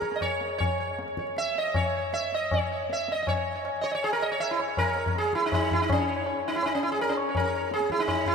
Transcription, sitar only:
Already playing: A#4
0.01 C#5
0.16 D#5
0.22 C#5
0.58 C#5
0.80 C#5
1.19 C#5
1.38 E5
1.58 D#5
1.76 C#5
1.96 C#5
2.14 E5
2.34 D#5
2.54 C#5
2.72 C#5
2.93 E5
3.12 D#5
3.23 D#5
3.28 C#5
3.37 C#5
3.55 C#5
3.65 C#5
3.81 C#5 D#5
3.92 C#5 D#5
4.04 G#4
4.13 A#4
4.22 D#5
4.32 C#5
4.40 E5
4.51 E4
4.60 C#5
4.68 C#5
4.78 A#4
4.88 C#5
4.98 C#5
5.18 G#4
5.25 C#5
5.35 E4
5.46 D#4
5.54 D#4
5.62 C#5
5.73 E4
5.82 D#4
5.92 C#4
5.98 C#5
6.07 C#5
6.16 C#5
6.26 C#5
6.48 D#4
6.56 E4
6.66 D#4
6.75 C#4
6.83 E4
6.92 G#4
7.01 A#4
7.09 C#4
7.19 C#5
7.29 C#5
7.37 A#4
7.45 C#5
7.55 C#5
7.74 G#4
7.92 E4
8.00 D#4
8.08 D#4
8.19 C#5
8.28 E4

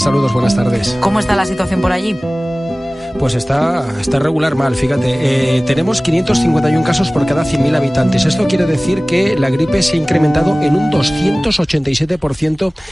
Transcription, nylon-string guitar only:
0.00 G3 E4
0.42 G3 E4
0.86 B2
1.30 B3 F#4
1.75 B3 F#4
2.22 E3
2.69 B3 G4
3.15 B3 G4
3.61 B3 G4
4.07 B3 G4
4.52 B3 G4
4.97 B2
5.41 B3
5.85 B3 F#4
6.29 A#2
6.73 C#4
7.16 C#4 E4
7.59 B2
8.02 F#3
8.44 D4
8.84 B3
9.26 B4
9.68 B3
10.12 D3
10.53 A3
10.95 A3 D4
11.37 C#3

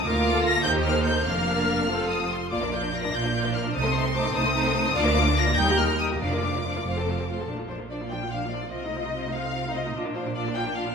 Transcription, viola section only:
0.02 A#3 F4
0.63 A#3 D#4
1.25 A#3 D4
1.88 C4 F4
2.51 A#3 F4
2.61 D4
2.72 A#3 F4
2.83 D4
2.94 A#3 F4
3.04 D4
3.14 A#3 F4
3.24 D4
3.34 A#3 F4
3.45 D4
3.55 A#3 F4
3.65 D4
3.75 A3 D#4
3.85 C4
3.94 A3 D#4
4.05 C4
4.15 A3 D#4
4.25 C4
4.35 A3 D#4
4.44 C4
4.54 A3 D#4
4.64 C4
4.75 A3 D#4
4.85 C4
4.95 D4 F4
5.05 A#3 D4
5.16 D4 F4
5.26 A#3 D4
5.37 D4 F4
5.47 A#3 D4
5.58 G3 D#4
5.68 A#3 G4
5.78 G3 D#4
5.89 A#3 G4
6.00 G3 D#4
6.11 A#3 G4
6.20 F3 D4
6.32 A#3 F4
6.44 F3 D4
6.55 A#3 F4
6.66 F3 D4
6.76 A#3 F4
6.86 A3 F4
6.96 C4 A4
7.07 A3 F4
7.17 C4 A4
7.28 A3 F4
7.38 C4 A4
7.48 F3 D4
7.58 A#3 F4
7.68 F3 D4
7.78 A#3 F4
7.90 F3 D4
8.00 A#3 F4
8.10 F3 D4
8.21 A#3 F4
8.31 F3 D4
8.41 A#3 F4
8.52 F3 D4
8.61 A#3 F4
8.72 C4 F4
8.82 A3 D#4
8.93 C4 F4
9.03 A3 D#4
9.13 C4 F4
9.24 A3 D#4
9.34 C4 F4
9.44 A3 D#4
9.54 C4 F4
9.64 A3 D#4
9.74 C4 F4
9.85 A3 D#4
9.95 D4 F4
10.05 A#3 D4
10.15 D4 F4
10.25 A#3 D4
10.35 D4 F4
10.45 A#3 D4
10.55 D4 F4
10.65 A#3 D4
10.74 D4 F4
10.86 A#3 D4

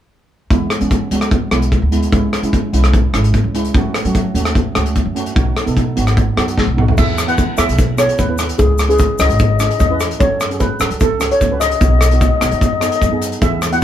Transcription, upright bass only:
0.50 E2
0.81 E3
1.11 C#2
1.51 B1
1.82 D2
2.12 C#2
2.42 C#3
2.73 B1
3.13 G#1
3.44 C#2
3.74 F#2
4.05 F#3
4.34 D#2
4.75 C#2
5.05 F#2
5.36 B1
5.67 B2
5.97 G#1
6.37 F#2
6.67 B1
6.98 E2
7.58 E2
7.68 B1
8.19 D#2
8.59 C#2
9.19 C#2
9.29 G#1
9.80 E2
10.20 F#2
10.80 F#2
10.90 C#2
11.41 C#2
11.81 B1
12.41 B1
12.52 F#2
13.01 F#2
13.42 E2

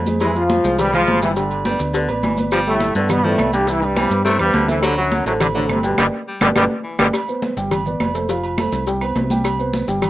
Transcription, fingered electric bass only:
Already playing: F2
0.64 C2
1.07 G1
1.80 D2
2.08 A1
2.23 G1
2.95 G2
3.38 C2
4.10 G2
4.39 E2
4.54 D2
5.25 A1
5.69 G1
5.98 G1
6.41 G1
6.55 G1
6.99 G1
7.57 G1
8.00 F1
8.72 C2
9.15 C2
9.88 G1

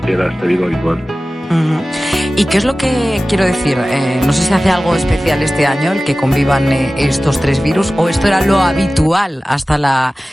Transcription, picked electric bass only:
0.03 B1
0.73 B1
2.13 D2
2.83 D2
3.18 A1
4.22 D2
4.92 D2
5.27 A1
6.31 C#2
7.00 C#2
7.36 E2
8.41 C#2

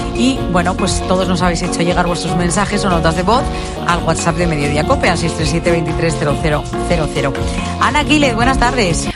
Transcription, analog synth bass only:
Already playing: A#1
0.57 F2
1.21 F#2
2.27 C#2
2.69 C#2
2.91 D#2
3.97 F#2
4.60 F2
5.67 C2
6.30 A#1
7.36 F2
8.00 C#2
9.06 G#1

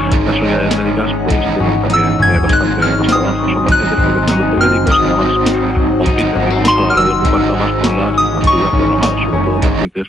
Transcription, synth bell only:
1.94 E6
2.22 G#6
2.53 F#6
2.82 F6
3.12 D#6
3.72 F#6
4.61 F6
4.91 D#6
6.68 C6
6.90 F6
6.97 E6
8.18 D#6
8.47 C#6

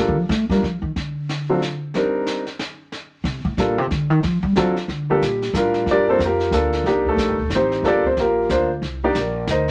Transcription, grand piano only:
Already playing: G3 A#3 D4 F4 A4
0.50 G3 A#3 D4 F4 A#4
1.49 F#3 C4 D4 F4 A4
1.95 G3 C4 D4 D#4 A#4
3.59 G3 A#3 D4 F4 A4
4.57 F#3 C4 D4 F4 A4
5.10 G3 A#3 D4 F4 G4 A4
5.54 G3 D4 F4 A4 A#4
5.58 G4
5.91 D4 G4 A#4 D5
6.08 A#3 C4 D4 F4 A4 C5
6.25 A#3 F4 G4 A#4
6.53 A#3 D4 F4 A4
6.86 A#3 D4 D#4 G4
7.09 A3 A4
7.55 C4 D#4 G4 C5
7.84 A#3 D4 F4 G4 A4 D5
7.88 D4 A#4
8.06 C4 C5
8.20 A#3 F4 G4 A#4
8.50 A#3 D4 F4 C5
9.04 A#3 D4 D#4 G4 A#4 D5
9.50 D#4 A#4 C5 D#5

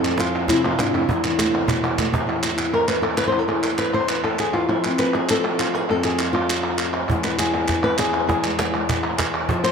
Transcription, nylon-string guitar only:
Already playing: F2 A4
0.04 F3
0.19 F4
0.49 C3 E4
0.65 F4
0.79 G#2 D4
0.93 F2 E4
1.08 E2
1.25 E3
1.39 A3
1.53 B3
1.67 B2
1.83 B3
1.99 A3
2.12 B3
2.27 E2
2.45 E4
2.60 E4
2.74 A#4
2.88 B4
3.02 A4
3.18 B4
3.27 C5
3.34 E4
3.39 A4
3.48 E2 G#4
3.65 A4
3.78 B4
3.94 C5
4.09 B4
4.24 A4
4.40 G#4
4.53 E2 F4
4.69 F3 E4
4.86 C4
4.99 B4
5.15 G#4
5.31 A4
5.45 C4
5.59 F4
5.75 G#4
5.90 F2 A4
6.04 G#4
6.20 F4
6.33 F4
7.09 E2 G#3 B3 E4 G#4
7.24 B4
7.39 G#4
7.54 B3 E4
7.84 B4
7.99 G#4
8.14 E4
8.28 E2 G#4
8.45 G#3
8.61 B3
8.75 G#3 B3 G#4
9.50 F3
9.64 C5

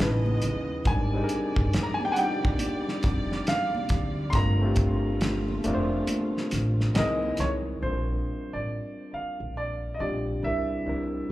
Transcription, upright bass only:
0.00 A1
0.43 D#2
0.86 G#1
1.57 G1
3.04 F1
3.90 D2
4.34 G1
5.65 F1
6.53 A1
6.96 C2
7.39 C2
7.82 A#1
8.54 A1
9.13 muted upright bass stroke
9.40 A#1
10.00 A#1
10.43 C2
10.86 C2

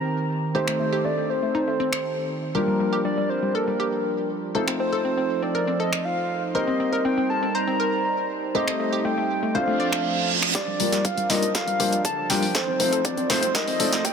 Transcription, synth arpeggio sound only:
Already playing: A#4
0.55 G4
0.68 A3
0.80 A3
0.93 G4
1.05 A3
1.18 A3
1.43 A3
1.55 D#4
1.68 A3
1.80 C4
2.55 G4
2.68 G3
2.80 G3
2.93 G4
3.05 G3
3.18 G3
3.43 G3
3.55 A4
3.68 G3
3.80 G4
4.55 A4
4.68 C4
4.80 C4
4.93 A4
5.05 C4
5.18 C4
5.43 C4
5.55 A#4
5.68 C4
5.80 A4
6.55 A#4
6.68 C4
6.80 C4
6.93 A#4
7.05 C4
7.18 C4
7.43 C4
7.55 C5
7.68 C4
7.80 A#4
8.55 G4
8.68 A3
8.80 A3
8.93 G4
9.05 A3
9.18 A3
9.43 A3
9.55 C5
9.68 A3
9.80 D5
10.55 G4
10.68 G3
10.80 G3
10.93 G4
11.05 G3
11.18 G3
11.43 G3
11.55 A4
11.67 G3
11.80 G4
12.55 A4
12.68 C4
12.80 C4
12.93 A4
13.05 C4
13.18 C4
13.43 C4
13.55 A#4
13.68 C4
13.80 A4

